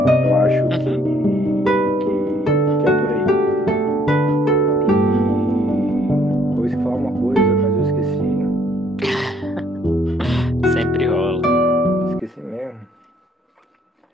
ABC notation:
X:1
M:3/4
L:1/16
Q:1/4=74
K:G
V:1 name="Harp"
_e8 B4 | A2 F2 G2 A2 B2 A2 | G8 z4 | A12- |
A4 F4 d4 |]
V:2 name="Felt piano"
C, _E G E G E G, E G E G E | D, D A, D A, D A, D D, D F D | G,, B, D B, D B, D, B, D B, D B, | G,,2 D,2 B,4 G2 D2 |
E,,2 B,,2 E,4 B,2 F,2 |]